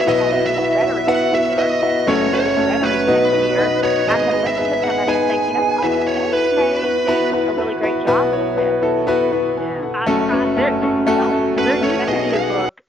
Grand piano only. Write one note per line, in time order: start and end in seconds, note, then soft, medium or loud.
0.07 2.03 B1 medium
0.07 2.03 B2 medium
0.07 0.29 B3 loud
0.07 0.29 E4 medium
0.07 0.29 F#4 medium
0.07 0.30 B4 medium
0.07 0.30 E5 loud
0.32 0.54 B3 medium
0.32 0.54 E4 medium
0.32 0.54 F#4 medium
0.32 0.54 B4 medium
0.32 0.55 E5 medium
0.57 0.79 B3 medium
0.57 0.79 E4 medium
0.57 0.79 F#4 medium
0.57 0.79 B4 medium
0.57 0.80 E5 medium
0.82 1.04 B3 medium
0.82 1.04 E4 medium
0.82 1.04 F#4 medium
0.82 1.04 B4 medium
0.82 1.05 E5 medium
1.07 1.29 B3 loud
1.07 1.29 E4 medium
1.07 1.29 F#4 loud
1.07 1.30 B4 medium
1.07 1.30 E5 loud
1.32 1.54 B3 medium
1.32 1.54 E4 medium
1.32 1.54 F#4 medium
1.32 1.54 B4 medium
1.32 1.55 E5 medium
1.57 1.79 B3 medium
1.57 1.79 E4 medium
1.57 1.79 F#4 medium
1.57 1.79 B4 medium
1.57 1.80 E5 medium
1.82 2.04 B3 medium
1.82 2.04 E4 medium
1.82 2.04 F#4 medium
1.82 2.04 B4 medium
1.82 2.05 E5 medium
2.07 3.03 F#1 medium
2.07 3.03 F#2 medium
2.07 2.29 A3 loud
2.07 2.29 C#4 loud
2.07 2.29 F#4 medium
2.07 2.29 A4 medium
2.07 2.30 C#5 loud
2.32 2.54 A3 medium
2.32 2.54 C#4 medium
2.32 2.54 F#4 medium
2.32 2.54 A4 medium
2.32 2.55 C#5 medium
2.57 2.79 A3 medium
2.57 2.79 C#4 medium
2.57 2.79 F#4 medium
2.57 2.79 A4 medium
2.57 2.79 C#5 medium
2.82 3.04 A3 medium
2.82 3.04 C#4 medium
2.82 3.04 F#4 medium
2.82 3.04 A4 medium
2.82 3.05 C#5 medium
3.07 4.03 B1 medium
3.07 4.03 B2 medium
3.07 3.29 B3 loud
3.07 3.29 D#4 medium
3.07 3.29 F#4 medium
3.07 3.30 B4 medium
3.07 3.30 D#5 loud
3.32 3.54 B3 medium
3.32 3.54 D#4 medium
3.32 3.54 F#4 medium
3.32 3.55 B4 medium
3.32 3.55 D#5 medium
3.58 3.79 B3 medium
3.58 3.79 D#4 medium
3.58 3.80 F#4 medium
3.58 3.80 B4 medium
3.58 3.80 D#5 loud
3.82 4.04 B3 medium
3.82 4.04 D#4 medium
3.82 4.05 F#4 medium
3.82 4.05 B4 medium
3.82 4.05 D#5 loud
4.07 5.78 G#1 medium
4.07 5.78 G#2 medium
4.07 4.29 B3 medium
4.07 4.29 D#4 medium
4.07 4.30 G#4 medium
4.07 4.30 B4 loud
4.32 4.54 B3 medium
4.32 4.54 D#4 medium
4.32 4.55 G#4 medium
4.32 4.55 B4 medium
4.57 4.79 B3 medium
4.57 4.79 D#4 medium
4.57 4.79 G#4 medium
4.57 4.80 B4 medium
4.82 5.04 B3 medium
4.82 5.04 D#4 medium
4.82 5.05 G#4 medium
4.82 5.05 B4 medium
5.07 5.29 B3 medium
5.07 5.29 D#4 medium
5.07 5.29 G#4 medium
5.07 5.30 B4 loud
5.32 5.54 B3 medium
5.32 5.54 D#4 medium
5.32 5.54 G#4 medium
5.32 5.55 B4 medium
5.57 5.79 B3 medium
5.57 5.79 D#4 medium
5.57 5.80 G#4 medium
5.57 5.80 B4 medium
5.82 7.78 E2 medium
5.82 7.78 E3 medium
5.82 6.26 B3 medium
5.82 6.26 E4 medium
5.82 6.27 F#4 medium
5.82 6.27 B4 medium
6.32 6.54 B3 medium
6.32 6.54 E4 medium
6.32 6.54 F#4 medium
6.32 6.55 B4 medium
6.57 6.79 B3 medium
6.57 6.79 E4 medium
6.57 6.79 F#4 medium
6.57 6.80 B4 medium
6.83 7.04 B3 medium
6.83 7.05 E4 medium
6.83 7.05 F#4 medium
6.83 7.05 B4 medium
7.07 7.29 B3 loud
7.07 7.29 E4 loud
7.07 7.29 F#4 loud
7.07 7.30 B4 loud
7.32 7.54 B3 medium
7.32 7.54 E4 medium
7.32 7.55 F#4 medium
7.32 7.55 B4 loud
7.57 7.79 B3 medium
7.57 7.79 E4 medium
7.57 7.80 F#4 medium
7.57 7.80 B4 medium
7.82 8.04 B3 medium
7.82 8.04 E4 medium
7.82 8.05 F#4 medium
7.82 8.05 B4 loud
8.07 10.03 B1 medium
8.07 10.03 B2 medium
8.07 8.29 B3 loud
8.07 8.29 E4 loud
8.07 8.29 F#4 loud
8.07 8.30 B4 loud
8.32 8.54 B3 medium
8.32 8.54 E4 medium
8.32 8.54 F#4 medium
8.32 8.55 C#5 medium
8.57 8.79 B3 medium
8.57 8.79 E4 medium
8.57 8.79 F#4 medium
8.57 8.80 B4 loud
8.81 9.04 B3 medium
8.81 9.04 E4 medium
8.81 9.04 F#4 medium
8.81 9.04 A4 medium
9.07 9.29 B3 loud
9.07 9.29 E4 loud
9.07 9.29 F#4 loud
9.07 9.30 B4 loud
9.32 9.54 B3 medium
9.32 9.54 E4 medium
9.32 9.54 F#4 medium
9.32 9.55 B4 medium
9.57 9.81 B4 medium
9.57 9.81 G#5 medium
9.82 10.06 A4 medium
9.82 10.30 F#5 medium
10.06 12.03 F#1 medium
10.06 12.03 F#2 medium
10.06 10.29 A3 loud
10.06 10.29 C#4 loud
10.06 10.29 F#4 loud
10.06 10.29 A4 loud
10.32 10.54 A3 medium
10.32 10.54 C#4 medium
10.32 10.54 F#4 medium
10.32 10.55 B4 medium
10.57 10.79 A3 medium
10.57 10.79 C#4 medium
10.57 10.79 F#4 medium
10.57 10.79 A4 loud
10.82 11.04 A3 medium
10.82 11.04 C#4 medium
10.82 11.04 F#4 medium
10.82 11.05 A4 medium
11.07 11.29 A3 loud
11.07 11.29 C#4 loud
11.07 11.29 F#4 loud
11.07 11.29 A4 loud
11.31 11.54 A3 medium
11.31 11.54 C#4 medium
11.31 11.54 F#4 medium
11.31 11.54 A4 loud
11.56 11.79 A3 medium
11.56 11.79 C#4 medium
11.56 11.79 F#4 medium
11.56 11.79 A4 medium
11.81 12.04 A3 medium
11.81 12.04 C#4 medium
11.81 12.04 F#4 medium
11.81 12.04 A4 loud
12.07 12.69 B1 medium
12.07 12.69 B2 medium
12.07 12.29 B3 medium
12.07 12.29 D#4 medium
12.07 12.29 F#4 medium
12.07 12.30 G#4 medium
12.32 12.54 B3 medium
12.32 12.54 D#4 medium
12.32 12.54 F#4 medium
12.32 12.54 G#4 medium
12.56 12.69 B3 medium
12.56 12.69 D#4 medium
12.56 12.69 F#4 medium
12.56 12.69 B4 medium